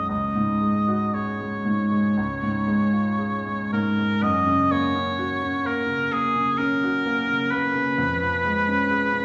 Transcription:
Already playing: grand piano B1 F#2 G#3 D#4 G#4
0.09 grand piano C#2, oboe D#5
0.35 grand piano G#2
0.61 grand piano G#3
0.88 grand piano F#4
1.14 grand piano G#4, oboe C#5
1.41 grand piano G#3
1.65 grand piano G#2
1.92 grand piano G#3
2.17 grand piano C#2
2.42 grand piano G#2
2.68 grand piano G#3
2.93 grand piano F4
3.19 grand piano G#4
3.45 grand piano G#3
3.73 grand piano G#2, oboe A#4
3.98 grand piano G#3
4.22 grand piano F#2, oboe D#5
4.47 grand piano C#3
4.71 grand piano A#3, oboe C#5
4.95 grand piano C#4
5.19 grand piano F#4
5.42 grand piano C#4
5.64 grand piano A#3, oboe A#4
5.87 grand piano C#3
6.11 grand piano A#3, oboe G#4
6.35 grand piano C#3
6.58 grand piano C#4, oboe A#4
6.84 grand piano F#4
7.06 grand piano A#3
7.29 grand piano C#3
7.51 grand piano A#3, oboe B4
7.75 grand piano C#3
7.98 grand piano F2
8.22 grand piano F3
8.45 grand piano G#3
8.68 grand piano C#4
8.91 grand piano G#4
9.13 grand piano C#4

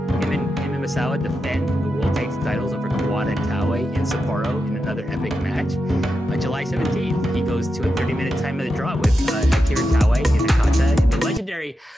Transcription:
Already playing: analog synth pad C#3 F#3 A#3 G#4 A#4
0.08 djembe tone, high conga, low conga
0.22 djembe slap, muted conga
0.33 high conga
0.57 djembe slap, muted conga
0.96 muted conga, high conga
1.21 high conga
1.29 analog synth pad G#3 B3 E4 B4, muted conga, high conga
1.44 djembe slap
1.54 djembe tone
1.68 muted conga, djembe tone, high conga
2.02 djembe tone, high conga, low conga
2.16 djembe slap, muted conga
2.42 high conga
2.52 muted conga, low conga
2.90 muted conga, low conga
2.99 djembe slap
3.24 muted conga, high conga
3.37 djembe slap
3.47 djembe tone
3.61 muted conga, djembe tone, high conga
3.95 djembe tone, high conga, low conga
4.10 muted conga, djembe slap
4.20 high conga
4.44 djembe slap, muted conga
4.83 muted conga, high conga
5.08 high conga
5.16 analog synth pad F#3 A#3 F#4 A#4, muted conga, high conga
5.31 djembe slap
5.41 djembe tone
5.55 muted conga, high conga, djembe tone
5.89 high conga, djembe tone, low conga
6.03 djembe slap, muted conga
6.28 high conga
6.38 muted conga, low conga
6.76 muted conga, low conga
6.85 djembe slap
7.10 muted conga, high conga
7.24 djembe slap
7.34 djembe tone
7.48 muted conga, djembe tone, high conga
7.83 djembe tone, high conga, low conga
7.97 djembe slap, muted conga
8.08 high conga
8.31 djembe slap, muted conga
8.70 muted conga, high conga
8.94 high conga
9.04 fm bass C#2, analog synth pad C#3 E3 G#3 B3 E4, kick, closed hi-hat, crash, muted conga, high conga, maracas
9.18 marimba C#4, closed hi-hat, maracas
9.28 marimba E4, cross-stick, open hi-hat, muted conga, maracas
9.42 fm bass C#2, closed hi-hat, high conga, maracas
9.52 marimba C#5, kick, clap, closed hi-hat, muted conga, maracas
9.66 closed hi-hat, maracas
9.76 marimba E4, open hi-hat, muted conga, high conga, low conga, maracas
9.91 fm bass C#2, marimba E4, maracas
10.01 kick, closed hi-hat, maracas
10.15 closed hi-hat, muted conga, high conga, maracas
10.25 fm bass C#2, cross-stick, open hi-hat, low conga, maracas
10.39 marimba E4, closed hi-hat, muted conga, maracas
10.49 kick, clap, closed hi-hat, maracas
10.63 fm bass C#2, marimba C#4, closed hi-hat, muted conga, low conga, maracas
10.73 marimba E4, open hi-hat, maracas
10.87 maracas
10.97 fm bass C#2, analog synth pad F#4, marimba C#5, kick, closed hi-hat, muted conga, high conga, maracas
11.12 clap, closed hi-hat, maracas
11.21 marimba E4, cross-stick, open hi-hat, muted conga, maracas

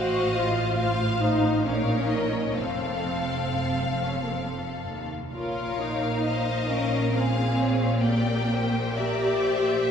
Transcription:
Already playing: double bass section A1, cello section A2, viola section F#4, violin section C5 D#5 F5
0.36 viola section F4
0.78 violin section C5 F5
1.21 viola section D#4, violin section C5
1.65 double bass section A#1, cello section A#2, viola section C#4, violin section A#4 C#5 F5
1.73 viola section D#4
1.82 viola section C#4
1.90 viola section D#4
1.97 viola section C#4
2.06 viola section D#4
2.10 violin section D#5
2.15 viola section C#4
2.23 viola section D#4
2.31 viola section C#4
2.56 double bass section F1, cello section F2, viola section C4, violin section A4 F5
3.47 cello section F#2
3.95 cello section F2
4.03 viola section C#4
4.14 viola section C4
4.23 viola section A#3
4.32 viola section C4
4.87 cello section D#2
5.33 double bass section A#1, cello section A#2, viola section F4, violin section A#4 C#5 F5
5.79 viola section D#4
6.25 violin section C5 D#5
6.69 viola section C#4, violin section A#4
7.13 viola section C4, violin section G#4 F5
7.57 violin section C#5
8.01 viola section A#3, violin section G4 D5 G5
8.49 violin section C5
8.96 viola section G4, violin section A#4 D5 E5
9.40 violin section C5
9.81 violin section E5

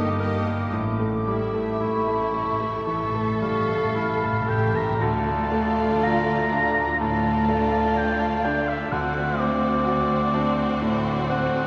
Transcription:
Already playing: double bass section G1, cello section G2, grand piano G2 A3 A#3 D#4, viola section A#3, violin section G4 D#5, flute section D6
0.20 viola section A#3, violin section G4 D#5, grand piano A#4
0.46 grand piano A#3
0.72 double bass section A1, cello section A2, grand piano A2, timpani A2, flute section D6
0.81 timpani A2
0.89 timpani A2
0.97 timpani A2, grand piano A3
1.14 timpani A2
1.22 timpani A2, violin section E4
1.27 timpani A2, grand piano G3, viola section A3, violin section E5
1.39 timpani A2
1.47 timpani A2
1.54 timpani A2, grand piano A3
1.71 timpani A2
1.80 double bass section A1, timpani A2, cello section A2, grand piano E4, violin section E4, flute section C#6
1.96 timpani A2
2.04 timpani A2, grand piano A3
2.12 timpani A2
2.34 timpani A2, viola section A3, grand piano A4, violin section E5
2.45 timpani A2
2.53 timpani A2
2.61 grand piano A3
2.69 timpani A2
2.78 timpani A2
2.86 double bass section A1, timpani A2, cello section A2, grand piano E3, violin section A4
2.94 timpani A2
3.03 timpani A2
3.11 timpani A2, grand piano A3
3.19 timpani A2
3.28 timpani A2
3.41 grand piano G3, viola section A3, violin section E5, oboe F5
3.51 timpani A2
3.60 timpani A2
3.68 timpani A2, grand piano A3
3.76 timpani A2
3.84 timpani A2
3.92 double bass section A1, timpani A2, cello section A2, grand piano E4
4.08 timpani A2
4.16 timpani A2
4.22 timpani A2, grand piano A3
4.33 timpani A2
4.41 timpani A2
4.48 timpani A2, viola section A3, violin section G4 E5, grand piano A4, oboe G5
4.58 timpani A2
4.66 timpani A2
4.74 timpani A2, grand piano A3, oboe A#5
4.82 timpani A2
4.90 timpani A2
5.01 double bass section D2, grand piano D2, cello section D2, viola section A3, violin section F4 D5, oboe A5
5.52 grand piano A3
6.03 grand piano F4, oboe A#5
6.52 grand piano D4
7.00 grand piano A2, viola section A3, violin section F4 D5, oboe A5
7.48 grand piano A3
7.96 grand piano F4, oboe G5
8.20 oboe A5
8.43 grand piano D4, oboe G5
8.68 oboe E5
8.91 double bass section D2, cello section D2, grand piano D2, timpani D3, viola section C4, violin section F#4 D5, oboe F#5
9.39 grand piano C4, oboe D5
9.86 grand piano F#4
10.34 grand piano D4
10.81 grand piano A2
11.29 grand piano C4, oboe F#5

